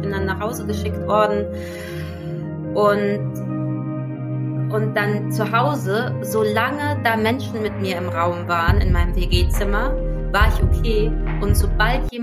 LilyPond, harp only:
\new Staff \with { instrumentName = "Harp" } { \time 4/4 \key ees \major \tempo 4 = 139 ees''4. d''8 c''2 | r4. bes'8 c''8 d''4. | ees''4. f''4 ees''8 r4 | r4. bes'8 c''8 d''4. |
ees''4. d''8 c''2 | r4. bes'8 c''8 d''4. | ees''4. f''4 ees''8 r4 | }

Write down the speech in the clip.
bin dann nach Hause geschickt worden. Und und dann zu Hause, solange da Menschen mit mir im Raum waren, in meinem WG-Zimmer, war ich okay. Und sobald,